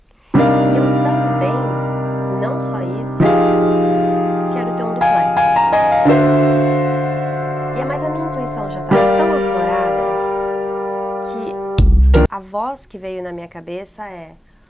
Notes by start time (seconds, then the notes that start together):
0.34 C3 G3 D4 D#4
0.38 A#4 F5
3.20 F3 D#4 G4
3.24 G#4 F5
5.01 F5 G#5
5.37 F5 G#5
5.56 A#5
5.73 D#5 G#5
5.91 F5
6.05 D3 D4 F#4
6.09 C5 E5
8.91 G3 G4 A#4
8.95 D5 F5
11.78 C2, kick, closed hi-hat
12.14 D#3 F3 A#3 D4 A#4, closed hi-hat